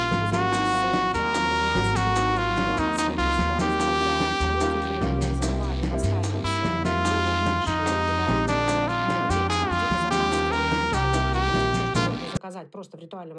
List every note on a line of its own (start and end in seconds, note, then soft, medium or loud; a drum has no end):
0.00 0.11 A#1 medium
0.00 0.17 G3 medium
0.00 0.17 A#3 medium
0.00 0.17 C#4 medium
0.00 0.18 F4 medium
0.00 0.30 F4 medium
0.11 1.08 G#1 medium
0.11 high bongo soft
0.11 low bongo medium
0.11 high conga medium
0.11 short guiro medium
0.11 maracas soft
0.31 0.46 G3 medium
0.31 0.47 A#3 medium
0.31 0.47 C#4 medium
0.31 0.47 F4 medium
0.31 1.10 F#4 medium
0.31 high conga medium
0.31 short guiro medium
0.31 maracas medium
0.52 0.67 F#3 medium
0.52 0.67 A#3 medium
0.52 0.68 C4 medium
0.52 0.68 D#4 medium
0.52 high bongo medium
0.52 long guiro medium
0.52 maracas medium
0.72 1.16 F#3 medium
0.72 1.16 A#3 medium
0.72 1.17 C4 medium
0.72 1.17 F5 medium
0.72 high bongo soft
0.72 high conga soft
0.72 maracas soft
0.93 high bongo soft
0.93 high conga medium
0.93 short guiro medium
0.93 maracas soft
1.14 1.71 D#2 medium
1.14 1.98 A#4 loud
1.14 high bongo soft
1.14 high conga soft
1.14 short guiro medium
1.14 maracas medium
1.34 1.63 F#3 medium
1.34 1.63 A#3 medium
1.34 1.64 C4 medium
1.34 1.64 F4 medium
1.34 high bongo medium
1.34 high conga soft
1.34 long guiro medium
1.34 maracas medium
1.55 high conga soft
1.55 maracas soft
1.75 2.71 G#1 medium
1.75 2.04 F#3 medium
1.75 2.04 A#3 medium
1.75 2.04 C4 medium
1.75 2.05 F#4 loud
1.75 high bongo soft
1.75 low bongo medium
1.75 high conga medium
1.75 short guiro medium
1.75 maracas soft
1.95 2.39 F#4 loud
1.95 high conga medium
1.95 short guiro medium
1.95 maracas medium
2.16 2.52 F#3 medium
2.16 2.52 A#3 medium
2.16 2.52 C4 medium
2.16 2.53 D#4 medium
2.16 high bongo medium
2.16 high conga soft
2.16 long guiro medium
2.16 maracas medium
2.36 2.80 F4 medium
2.36 high bongo soft
2.36 high conga soft
2.36 maracas soft
2.56 high bongo medium
2.56 high conga medium
2.56 short guiro medium
2.56 maracas soft
2.66 2.95 F#3 medium
2.66 2.96 A#3 medium
2.66 2.96 C4 medium
2.66 2.96 D#4 medium
2.77 3.15 D#2 medium
2.77 2.98 D#4 medium
2.77 high bongo soft
2.77 high conga soft
2.77 short guiro medium
2.77 maracas medium
2.98 3.07 D#4 medium
2.98 high bongo medium
2.98 high conga soft
2.98 long guiro medium
2.98 maracas medium
3.07 3.44 F#3 medium
3.07 3.44 A#3 medium
3.07 3.44 C4 medium
3.07 3.45 D#4 medium
3.18 3.37 C#2 medium
3.18 3.56 F4 medium
3.18 high conga soft
3.18 maracas soft
3.38 4.34 D#2 medium
3.38 high bongo soft
3.38 low bongo medium
3.38 high conga medium
3.38 short guiro medium
3.38 maracas soft
3.58 3.73 F#3 medium
3.58 3.73 A#3 medium
3.58 3.74 C4 medium
3.58 3.74 D#4 medium
3.58 5.19 G4 loud
3.58 high conga medium
3.58 short guiro medium
3.58 maracas medium
3.79 3.94 G3 medium
3.79 3.94 A#3 medium
3.79 3.94 C#4 medium
3.79 3.95 F4 medium
3.79 high bongo medium
3.79 high conga soft
3.79 long guiro medium
3.79 maracas medium
4.00 4.43 G3 medium
4.00 4.43 A#3 medium
4.00 4.43 C#4 medium
4.00 4.43 F4 medium
4.00 high bongo soft
4.00 high conga soft
4.00 maracas soft
4.20 high bongo medium
4.20 high conga medium
4.20 short guiro medium
4.20 maracas soft
4.40 4.98 D#2 medium
4.40 high bongo soft
4.40 high conga soft
4.40 short guiro medium
4.40 maracas medium
4.60 4.89 G3 medium
4.60 4.90 A#3 medium
4.60 4.90 C#4 medium
4.60 4.90 F4 loud
4.60 high bongo medium
4.60 high conga soft
4.60 long guiro medium
4.60 maracas medium
4.81 high conga soft
4.81 maracas soft
5.01 5.97 C2 medium
5.01 5.30 G3 medium
5.01 5.30 A#3 medium
5.01 5.30 C#4 medium
5.01 5.31 F4 loud
5.01 high bongo soft
5.01 low bongo medium
5.01 high conga medium
5.01 short guiro medium
5.01 maracas soft
5.21 high conga medium
5.21 short guiro medium
5.21 maracas medium
5.41 5.78 G3 medium
5.41 5.78 A#3 medium
5.41 5.79 C4 medium
5.41 5.79 E4 medium
5.41 high bongo medium
5.41 high conga soft
5.41 long guiro medium
5.41 maracas medium
5.63 high bongo soft
5.63 high conga soft
5.63 maracas soft
5.83 high bongo medium
5.83 high conga medium
5.83 short guiro medium
5.83 maracas soft
5.92 6.22 G3 medium
5.92 6.22 A#3 medium
5.92 6.22 C4 medium
5.92 6.23 E4 medium
6.03 6.41 G2 medium
6.03 high bongo soft
6.03 high conga soft
6.03 short guiro medium
6.03 maracas medium
6.23 high bongo medium
6.23 high conga soft
6.23 long guiro medium
6.23 maracas medium
6.32 6.69 G3 medium
6.32 6.70 A#3 medium
6.32 6.70 C4 medium
6.32 6.70 E4 medium
6.44 6.63 G2 medium
6.44 6.82 E4 medium
6.44 high conga soft
6.44 maracas soft
6.64 7.60 F2 medium
6.64 high bongo soft
6.64 low bongo medium
6.64 high conga medium
6.64 short guiro medium
6.64 maracas soft
6.84 6.99 G3 medium
6.84 6.99 A#3 medium
6.84 6.99 C4 medium
6.84 7.00 E4 medium
6.84 7.63 F4 medium
6.84 high bongo medium
6.84 high conga medium
6.84 short guiro medium
6.84 maracas medium
7.04 7.19 G#3 medium
7.04 7.20 C4 medium
7.04 7.20 D#4 medium
7.04 7.20 G4 medium
7.04 high bongo medium
7.04 high conga soft
7.04 long guiro medium
7.04 maracas medium
7.25 7.68 G#3 medium
7.25 7.69 C4 medium
7.25 7.69 D#4 medium
7.25 7.69 G#4 medium
7.25 high bongo soft
7.25 high conga soft
7.25 maracas soft
7.46 high bongo medium
7.46 high conga medium
7.46 short guiro medium
7.46 maracas soft
7.66 8.24 F2 medium
7.66 8.44 D#4 medium
7.66 high bongo soft
7.66 high conga soft
7.66 short guiro medium
7.66 maracas medium
7.85 8.15 G#3 medium
7.85 8.15 C4 medium
7.85 8.16 D#4 medium
7.85 8.16 G4 medium
7.85 high bongo medium
7.85 high conga soft
7.85 long guiro medium
7.85 maracas medium
8.07 high conga soft
8.07 maracas soft
8.27 9.24 A#1 medium
8.27 8.56 G#3 medium
8.27 8.57 C4 medium
8.27 8.57 D#4 medium
8.27 8.57 G4 loud
8.27 high bongo soft
8.27 low bongo medium
8.27 high conga medium
8.27 short guiro medium
8.27 maracas soft
8.48 8.89 D4 medium
8.48 high conga medium
8.48 short guiro medium
8.48 maracas medium
8.68 9.04 G#3 medium
8.68 9.05 C4 medium
8.68 9.05 D4 medium
8.68 9.05 F4 medium
8.68 high bongo medium
8.68 high conga soft
8.68 long guiro medium
8.68 maracas medium
8.88 9.31 F4 medium
8.88 high bongo soft
8.88 high conga soft
8.88 maracas soft
9.08 high bongo medium
9.08 high conga medium
9.08 short guiro medium
9.08 maracas soft
9.20 9.48 G#3 medium
9.20 9.49 C4 medium
9.20 9.49 D4 medium
9.20 9.49 F4 medium
9.29 9.68 F2 medium
9.29 9.49 G4 medium
9.29 high bongo soft
9.29 high conga soft
9.29 short guiro medium
9.29 maracas medium
9.49 9.72 G#4 loud
9.49 high bongo medium
9.49 high conga soft
9.49 long guiro medium
9.49 maracas medium
9.60 9.96 G#3 medium
9.60 9.96 C4 medium
9.60 9.97 D4 medium
9.60 9.97 F4 medium
9.70 9.89 F2 medium
9.70 10.10 F4 loud
9.70 high conga soft
9.70 maracas soft
9.90 10.87 D#2 medium
9.90 high bongo soft
9.90 low bongo medium
9.90 high conga medium
9.90 short guiro medium
9.90 maracas soft
10.11 10.26 G#3 medium
10.11 10.26 C4 medium
10.11 10.26 D4 medium
10.11 10.27 F4 medium
10.11 10.53 G4 loud
10.11 high conga medium
10.11 short guiro medium
10.11 maracas medium
10.32 10.46 G3 medium
10.32 10.47 A#3 medium
10.32 10.47 C#4 medium
10.32 10.47 F4 medium
10.32 high bongo medium
10.32 high conga soft
10.32 long guiro medium
10.32 maracas medium
10.52 10.95 G3 medium
10.52 10.95 A#3 medium
10.52 10.96 C#4 medium
10.52 10.96 F4 medium
10.52 10.95 A#4 loud
10.52 high bongo soft
10.52 high conga soft
10.52 maracas soft
10.72 high bongo medium
10.72 high conga medium
10.72 short guiro medium
10.72 maracas soft
10.92 11.50 C2 medium
10.92 11.34 G4 medium
10.92 high bongo soft
10.92 high conga soft
10.92 short guiro medium
10.92 maracas medium
11.12 11.42 G3 medium
11.12 11.42 A#3 medium
11.12 11.42 C4 medium
11.12 11.43 E4 medium
11.12 high bongo medium
11.12 high conga soft
11.12 long guiro medium
11.12 maracas medium
11.33 11.91 G4 medium
11.33 high conga soft
11.33 maracas soft
11.53 11.92 A#1 medium
11.53 11.83 G3 medium
11.53 11.83 A#3 medium
11.53 11.83 C4 medium
11.53 11.84 E4 medium
11.53 high bongo soft
11.53 low bongo medium
11.53 high conga medium
11.53 short guiro medium
11.53 maracas soft
11.74 high conga medium
11.74 short guiro medium
11.74 maracas medium
11.94 12.10 A#1 medium
11.94 12.08 G#3 medium
11.94 12.08 A#3 medium
11.94 12.09 D4 medium
11.94 12.06 F4 medium
11.94 low bongo medium
11.94 high conga medium
11.94 long guiro loud
11.94 maracas medium